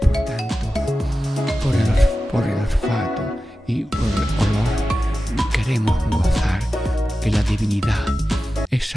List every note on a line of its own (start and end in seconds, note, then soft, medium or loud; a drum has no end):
0.00 0.22 C#2 loud
0.00 0.38 G#3 medium
0.00 0.38 C#4 medium
0.00 0.38 E4 medium
0.00 0.38 G#4 medium
0.00 0.16 C#5 loud
0.00 kick loud
0.00 noise sweep medium
0.00 shaker medium
0.14 0.26 E5 medium
0.14 closed hi-hat medium
0.14 shaker medium
0.27 open hi-hat medium
0.27 shaker medium
0.39 0.73 F#5 loud
0.39 closed hi-hat medium
0.39 shaker medium
0.50 kick loud
0.50 snare loud
0.50 clap loud
0.50 shaker medium
0.63 closed hi-hat medium
0.63 shaker soft
0.75 0.85 C#2 medium
0.75 1.05 G#3 medium
0.75 1.05 C#4 medium
0.75 1.05 E4 medium
0.75 1.05 G#4 medium
0.75 1.51 E5 loud
0.75 open hi-hat medium
0.75 shaker medium
0.88 1.57 C#3 loud
0.88 closed hi-hat medium
0.88 shaker medium
1.00 kick loud
1.00 shaker medium
1.12 closed hi-hat medium
1.12 shaker medium
1.24 open hi-hat medium
1.24 shaker medium
1.36 1.66 G#3 medium
1.36 1.66 C#4 medium
1.36 1.66 E4 medium
1.36 1.66 G#4 medium
1.36 closed hi-hat medium
1.36 shaker medium
1.48 1.99 D#5 loud
1.48 kick loud
1.48 snare medium
1.48 clap loud
1.48 shaker medium
1.61 clap medium
1.61 closed hi-hat medium
1.61 shaker medium
1.73 1.93 F#2 loud
1.73 2.22 B3 medium
1.73 2.22 C#4 medium
1.73 2.22 E4 medium
1.73 2.22 F#4 medium
1.73 open hi-hat medium
1.73 shaker medium
1.85 closed hi-hat medium
1.85 shaker medium
1.97 3.40 C#5 medium
2.34 2.58 B3 medium
2.34 2.58 C#4 medium
2.34 2.58 E4 medium
2.34 2.58 G#4 medium
2.83 3.30 B3 loud
2.83 3.30 C#4 medium
2.83 3.30 E4 medium
2.83 3.31 F#4 loud
3.92 4.12 C#2 loud
3.92 4.16 C#4 medium
3.92 4.16 E4 medium
3.92 4.16 G#4 medium
3.92 4.16 C#5 medium
3.92 4.16 E5 medium
3.92 4.16 E6 loud
3.92 kick loud
3.92 crash loud
3.92 downlifter medium
3.92 shaker medium
4.05 closed hi-hat medium
4.05 shaker medium
4.17 4.27 C#2 loud
4.17 4.62 E6 loud
4.17 open hi-hat medium
4.17 shaker medium
4.29 5.59 G#1 loud
4.29 closed hi-hat medium
4.29 shaker medium
4.41 4.53 C#4 medium
4.41 4.53 E4 medium
4.41 4.53 G#4 medium
4.41 4.53 C#5 medium
4.41 4.53 E5 medium
4.41 kick loud
4.41 snare loud
4.41 clap loud
4.41 shaker medium
4.54 closed hi-hat medium
4.54 shaker medium
4.65 5.13 C#4 medium
4.65 5.13 E4 medium
4.65 5.13 G#4 medium
4.65 5.13 C#5 medium
4.65 5.13 F#5 medium
4.65 open hi-hat medium
4.65 shaker medium
4.78 closed hi-hat medium
4.78 shaker medium
4.90 5.40 C#6 loud
4.90 kick loud
4.90 shaker medium
5.02 closed hi-hat medium
5.02 shaker medium
5.14 open hi-hat medium
5.14 shaker medium
5.27 closed hi-hat medium
5.27 shaker medium
5.39 5.89 B5 loud
5.39 kick loud
5.39 snare medium
5.39 clap loud
5.39 shaker medium
5.51 clap medium
5.51 closed hi-hat medium
5.51 shaker medium
5.63 open hi-hat medium
5.63 shaker medium
5.76 closed hi-hat medium
5.76 shaker medium
5.87 6.08 D#2 loud
5.87 6.05 D#4 medium
5.87 6.05 F#4 medium
5.87 6.05 A#4 medium
5.87 6.06 C#5 medium
5.87 6.06 D#5 medium
5.87 5.99 A#5 loud
5.87 kick loud
5.87 shaker medium
6.00 closed hi-hat medium
6.00 shaker medium
6.12 6.22 D#2 loud
6.12 6.81 A#5 medium
6.12 open hi-hat medium
6.12 shaker soft
6.24 7.54 A#1 loud
6.24 6.48 D#4 medium
6.24 6.48 F#4 medium
6.24 6.48 A#4 medium
6.24 6.48 C#5 medium
6.24 6.48 F#5 medium
6.24 closed hi-hat medium
6.24 shaker medium
6.36 kick loud
6.36 snare loud
6.36 clap loud
6.36 shaker medium
6.49 closed hi-hat medium
6.49 shaker medium
6.61 open hi-hat medium
6.61 shaker medium
6.73 7.21 D#4 loud
6.73 7.21 F#4 medium
6.73 7.21 A#4 medium
6.73 7.21 C#5 medium
6.73 7.21 D#5 loud
6.73 closed hi-hat medium
6.73 shaker medium
6.85 kick loud
6.85 shaker medium
6.98 closed hi-hat medium
6.98 shaker medium
7.10 open hi-hat loud
7.10 shaker medium
7.22 closed hi-hat medium
7.22 shaker medium
7.34 kick loud
7.34 snare medium
7.34 clap loud
7.34 shaker medium
7.46 clap medium
7.46 closed hi-hat medium
7.46 shaker medium
7.58 open hi-hat medium
7.58 shaker medium
7.71 closed hi-hat medium
7.71 shaker medium
7.83 8.03 C#2 loud
7.83 8.06 C#4 medium
7.83 8.07 E4 medium
7.83 8.07 G#4 medium
7.83 8.07 C#5 medium
7.83 8.07 E5 medium
7.83 8.06 E6 loud
7.83 kick loud
7.83 shaker medium
7.95 closed hi-hat medium
7.95 shaker medium
8.07 8.17 C#2 loud
8.07 8.52 E6 loud
8.07 open hi-hat medium
8.07 shaker soft
8.19 8.65 G#1 loud
8.19 closed hi-hat medium
8.19 shaker medium
8.31 8.43 C#4 medium
8.31 8.43 E4 medium
8.31 8.43 G#4 medium
8.31 8.44 C#5 medium
8.31 8.44 E5 medium
8.31 kick loud
8.31 snare loud
8.31 clap loud
8.31 shaker medium
8.44 closed hi-hat medium
8.44 shaker medium
8.56 8.65 C#4 medium
8.56 8.65 E4 medium
8.56 8.65 G#4 medium
8.56 8.65 C#5 medium
8.56 8.65 D#5 medium
8.56 open hi-hat medium
8.56 shaker medium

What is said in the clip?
por tanto, por el, por el olfato y por el olor, queremos gozar que la divinidad es